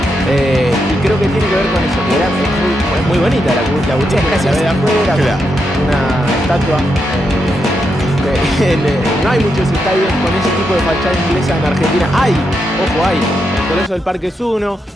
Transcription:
<<
  \new Staff \with { instrumentName = "Distorted electric guitar" } { \clef bass \time 4/4 \key fis \minor \tempo 4 = 86 <fis, cis>16 <fis, cis>16 <fis, cis>16 <fis, cis>16 <g, d>16 <fis, cis>16 <fis, cis>16 <fis, cis>16 <a, e a>8 <g, d>16 <fis, cis fis>8. <cis gis cis'>8 | <fis, cis>16 <fis, cis>16 <fis, cis>16 <fis, cis>16 <g, d>16 <fis, cis>16 <fis, cis>16 <fis, cis>16 <d a>16 <fis, cis>16 <fis, cis>16 <fis, cis>16 <fis, cis>16 <fis, cis>16 <fis, cis>16 <fis, cis>16 | <fis, cis>16 <fis, cis>16 <fis, cis>16 <fis, cis>16 <g, d>16 <fis, cis>16 <fis, cis>16 <fis, cis>16 <d a>16 <fis, cis>16 <fis, cis>16 <fis, cis>16 <fis, cis>16 <fis, cis>16 <fis, cis>16 <fis, cis>16 | <fis, cis>16 <fis, cis>16 <fis, cis>16 <fis, cis>16 <g, d>16 <fis, cis>16 <fis, cis>16 <fis, cis>16 <a, e a>8 <g, d>16 <fis, cis fis>8. <cis gis cis'>8 |
<fis, cis>16 <fis, cis>16 <fis, cis>16 <fis, cis>16 <g, d>16 <fis, cis>16 <fis, cis>16 <fis, cis>16 <a, e a>8 <g, d>16 <fis, cis fis>8. <cis gis cis'>8 | }
  \new Staff \with { instrumentName = "Distorted electric guitar" } { \clef bass \time 4/4 \key fis \minor <fis, cis>16 <fis, cis>16 <fis, cis>16 <fis, cis>16 <g, d>16 <fis, cis>16 <fis, cis>16 <fis, cis>16 <a, e a>8 <g, d>16 <fis, cis fis>8. <cis gis cis'>8 | <fis, cis>16 <fis, cis>16 <fis, cis>16 <fis, cis>16 <g, d>16 <fis, cis>16 <fis, cis>16 <fis, cis>16 <d a>16 <fis, cis>16 <fis, cis>16 <fis, cis>16 <fis, cis>16 <fis, cis>16 <fis, cis>16 <fis, cis>16 | <fis, cis>16 <fis, cis>16 <fis, cis>16 <fis, cis>16 <g, d>16 <fis, cis>16 <fis, cis>16 <fis, cis>16 <d a>16 <fis, cis>16 <fis, cis>16 <fis, cis>16 <fis, cis>16 <fis, cis>16 <fis, cis>16 <fis, cis>16 | <fis, cis>16 <fis, cis>16 <fis, cis>16 <fis, cis>16 <g, d>16 <fis, cis>16 <fis, cis>16 <fis, cis>16 <a, e a>8 <g, d>16 <fis, cis fis>8. <cis gis cis'>8 |
<fis, cis>16 <fis, cis>16 <fis, cis>16 <fis, cis>16 <g, d>16 <fis, cis>16 <fis, cis>16 <fis, cis>16 <a, e a>8 <g, d>16 <fis, cis fis>8. <cis gis cis'>8 | }
  \new Staff \with { instrumentName = "Picked electric bass" } { \clef bass \time 4/4 \key fis \minor fis,,16 fis,,16 fis,,16 fis,,16 g,,16 fis,,16 fis,,16 fis,,16 a,,8 g,,16 fis,,8. cis,8 | fis,,16 fis,,16 fis,,16 fis,,16 g,,16 fis,,16 fis,,16 fis,,16 d,16 fis,,16 fis,,16 fis,,16 fis,,16 fis,,16 fis,,16 fis,,16 | fis,,16 fis,,16 fis,,16 fis,,16 g,,16 fis,,16 fis,,16 fis,,16 d,16 fis,,16 fis,,16 fis,,16 fis,,16 fis,,16 fis,,16 fis,,16 | fis,,16 fis,,16 fis,,16 fis,,16 g,,16 fis,,16 fis,,16 fis,,16 a,,8 g,,16 fis,,8. cis,8 |
fis,,16 fis,,16 fis,,16 fis,,16 g,,16 fis,,16 fis,,16 fis,,16 a,,8 g,,16 fis,,8. cis,8 | }
  \new DrumStaff \with { instrumentName = "Drums" } \drummode { \time 4/4 <cymc bd>16 bd16 <cymc bd>16 bd16 <cymc sn>16 bd16 <cymc bd>16 bd16 <cymc bd>8 <cymc bd>16 bd16 <cymc sn>8 <cymc bd>8 | <cymc bd>16 bd16 <cymc bd>16 bd16 <cymc sn>16 bd16 <cymc bd>16 bd16 <cymc bd>16 bd16 <cymc bd>16 bd16 <cymc sn>16 bd16 <cymc bd>16 bd16 | <cymc bd>16 bd16 <cymc bd>16 bd16 <cymc sn>16 bd16 <cymc bd>16 bd16 <cymc bd>16 bd16 <cymc bd>16 bd16 <cymc sn>16 bd16 <cymc bd>16 bd16 | <cymc bd>16 bd16 <cymc bd>16 bd16 <cymc sn>16 bd16 <cymc bd>16 bd16 <cymc bd>8 <cymc bd>16 bd16 <cymc sn>8 <cymc bd>8 |
<cymc bd>16 bd16 <cymc bd>16 bd16 <cymc sn>16 bd16 <cymc bd>16 bd16 <cymc bd>8 <cymc bd>16 bd16 <cymc sn>8 <cymc bd>8 | }
>>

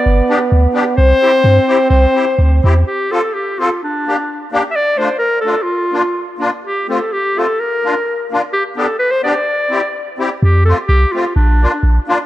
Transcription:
<<
  \new Staff \with { instrumentName = "Clarinet" } { \time 2/4 \key c \major \tempo 4 = 128 d''4~ d''16. r8 r32 | c''2 | c''4. r8 | \key f \major g'8 a'8 g'8 f'8 |
d'4. r16. e''32 | d''8 c''8 bes'8 a'8 | f'4. r8 | g'8 a'8 g'8 a'8 |
bes'4. r8 | g'8 a'8 b'16 c''16 d''8~ | d''4. r8 | g'8 a'8 g'8 f'8 |
d'4. r8 | }
  \new Staff \with { instrumentName = "Accordion" } { \time 2/4 \key c \major r8 <b d' g'>8 r8 <b d' g'>8 | r8 <c' e' g'>8 r8 <c' e' g'>8 | r8 <c' e' g'>8 r8 <c' e' g'>8 | \key f \major r8 <c' f' a'>8 r8 <c' f' a'>8 |
r8 <bes d' g'>8 r8 <bes d' g'>8 | r8 <a d' f'>8 r8 <a d' f'>8 | r8 <bes d' f'>8 r8 <bes d' f'>8 | r8 <a c' f'>8 r8 <a c' f'>8 |
r8 <bes d' f'>8 r8 <bes d' f'>8 | r8 <b d' g'>8 r8 <b d' g'>8 | r8 <c' e' g'>8 r8 <c' e' g'>8 | r8 <a c' f'>8 r8 <a c' f'>8 |
r8 <bes d' f'>8 r8 <bes d' f'>8 | }
  \new Staff \with { instrumentName = "Euphonium" } { \time 2/4 \key c \major b2 | c'2~ | c'4 c'4 | \key f \major r2 |
r2 | r2 | r2 | r2 |
r2 | r2 | r2 | r2 |
r2 | }
  \new Staff \with { instrumentName = "Sub bass" } { \clef bass \time 2/4 \key c \major g,,8 r8 d,8 r8 | c,8 r8 g,8 r8 | c,8 r8 d,8 e,8 | \key f \major r2 |
r2 | r2 | r2 | r2 |
r2 | r2 | r2 | f,4 c,8 r8 |
bes,,4 bes,,8 r8 | }
>>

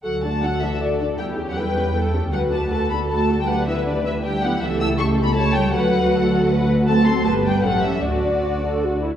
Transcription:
<<
  \new Staff \with { instrumentName = "Violin section" } { \time 3/4 \key d \major \tempo 4 = 157 fis''8 a''8 fis''8 e''8 d''8 d''8 | g''8. fis''16 g''4. r8 | fis''8 a''8 a''8 b''8 a''8. g''16 | fis''8 e''8 d''8 e''8 g''8 fis''8 |
e''8 e'''8 \tuplet 3/2 { cis'''4 b''8 } a''8 g''8 | fis''2~ fis''8 r8 | a''8 c'''8 a''8 g''8 fis''8 e''8 | d''2~ d''8 r8 | }
  \new Staff \with { instrumentName = "Violin section" } { \time 3/4 \key d \major r4 a'2 | g'4 b'4 a'4 | b'4 a'2 | b'2 g'4 |
a'2 cis''4 | b'4 a'4 b'4 | a'4 b'4 a'4 | fis'2~ fis'8 r8 | }
  \new Staff \with { instrumentName = "Viola section" } { \time 3/4 \key d \major <fis' a'>8 <d' fis'>8 <fis' a'>8 <d' fis'>8 <fis' a'>8 <d' fis'>8 | <e' a'>8 <cis' g'>8 <e' a'>8 <cis' g'>8 <e' a'>8 <cis' g'>8 | <fis' a'>8 <d' fis'>8 <fis' a'>8 <d' fis'>8 <fis' a'>8 <d' fis'>8 | <d' g'>8 <b e'>8 <d' g'>8 <b e'>8 <d' g'>8 <b e'>8 |
<a g'>4 <a g'>4 <a g'>4 | <a fis'>2. | <c' fis'>4 <b g'>4 <cis' g'>4 | <d' fis'>4 fis'8 a'8 fis'8 e'8 | }
  \new Staff \with { instrumentName = "Cello section" } { \clef bass \time 3/4 \key d \major fis8 a8 fis8 e8 d8 d8 | g8. fis16 g4. r8 | fis8 a8 a8 b8 a8. g16 | fis8 e8 d8 e8 g8 fis8 |
e8 e'8 \tuplet 3/2 { cis'4 b8 } a8 g8 | fis2~ fis8 r8 | a8 c'8 a8 g8 fis8 e8 | d2~ d8 r8 | }
  \new Staff \with { instrumentName = "Double bass section" } { \clef bass \time 3/4 \key d \major d,2. | e,2. | d,2.~ | d,2. |
cis,2. | d,2.~ | d,4 g,,4 a,,4 | d,2~ d,8 r8 | }
>>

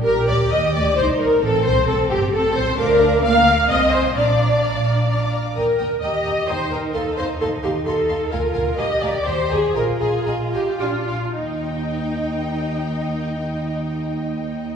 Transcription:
<<
  \new Staff \with { instrumentName = "Violin section" } { \time 3/4 \key ees \major \tempo 4 = 129 bes'8 d''8 ees''8 d''8 c''8 bes'8 | a'8 c''8 a'8 g'8 a'8 c''8 | d'''16 bes''16 d'''16 bes''16 d'''16 bes''16 d'''16 bes''16 ees'''16 c'''16 ees'''16 c'''16 | f'''16 d'''16 f'''16 d'''16 f'''16 d'''16 f'''16 d'''16 f'''16 d'''16 f'''16 d'''16 |
ees'''8 ees'''8 ees'''8 ees'''8 ees'''8 ees'''8 | c'''8 c'''8 c'''8 c'''8 c'''8 c'''8 | bes''8 bes''8 bes''8 bes''8 bes''8 bes''8 | bes''8 bes''8 bes''8 bes''8 d'''8 d'''8 |
g''2.~ | g''2. | }
  \new Staff \with { instrumentName = "Violin section" } { \time 3/4 \key ees \major bes'8 d''8 ees''8 d''8 c''8 bes'8 | a'8 c''8 a'8 g'8 a'8 c''8 | <d'' f''>16 <d'' f''>16 <d'' f''>16 <d'' f''>16 <d'' f''>16 <d'' f''>16 <d'' f''>16 <d'' f''>16 <c'' aes''>16 <ees'' c'''>16 <c'' aes''>16 <ees'' c'''>16 | <d'' bes''>16 <f'' d'''>16 <d'' bes''>16 <f'' d'''>16 <d'' bes''>16 <f'' d'''>16 <d'' bes''>16 <f'' d'''>16 <d'' bes''>16 <f'' d'''>16 <d'' bes''>16 <f'' d'''>16 |
<g'' bes''>8 <g'' bes''>8 <g'' bes''>8 <g'' bes''>8 <g'' bes''>8 <g'' bes''>8 | <f'' c'''>8 <f'' c'''>8 <f'' c'''>8 <f'' c'''>8 <f'' c'''>8 <f'' c'''>8 | <f'' aes''>8 <f'' aes''>8 <f'' aes''>8 <f'' aes''>8 <ees'' g''>8 <ees'' g''>8 | <ees'' aes''>8 <ees'' aes''>8 <ees'' aes''>8 <ees'' aes''>8 <f'' aes''>8 <f'' aes''>8 |
<ees'' g''>2.~ | <ees'' g''>2. | }
  \new Staff \with { instrumentName = "Viola section" } { \time 3/4 \key ees \major bes'8 d''8 ees''8 d''8 c''8 bes'8 | a'8 c''8 a'8 g'8 a'8 c''8 | bes'4 f''4 ees''8 c''8 | d''2~ d''8 r8 |
bes'4 ees''4 c''8 bes'8 | a'8 c''8 a'8 g'8 a'4 | bes'4 ees''8 d''8 c''8 aes'8 | bes'8 aes'8 aes'8 g'8 f'4 |
ees'2.~ | ees'2. | }
  \new Staff \with { instrumentName = "Cello section" } { \time 3/4 \key ees \major g'2 ees'4 | c'2. | d'4 bes4 c'4 | d'2~ d'8 r8 |
r4 g'4 ees'4~ | ees'2. | f'4 g'2 | f'2 d'8 r8 |
ees,2.~ | ees,2. | }
  \new Staff \with { instrumentName = "Double bass section" } { \clef bass \time 3/4 \key ees \major bes,,8 d,8 ees,8 d,8 c,8 bes,,8 | a,,8 c,8 a,,8 g,,8 a,,8 c,8 | d,4 d,4 c,4 | bes,,4 bes,,4 bes,,4 |
ees,8 ees,8 ees,8 ees,8 ees,8 ees,8 | ees,8 ees,8 ees,8 ees,8 ees,8 ees,8 | d,8 d,8 d,8 d,8 ees,8 ees,8 | bes,,8 bes,,8 bes,,8 bes,,8 bes,,8 bes,,8 |
ees,2.~ | ees,2. | }
>>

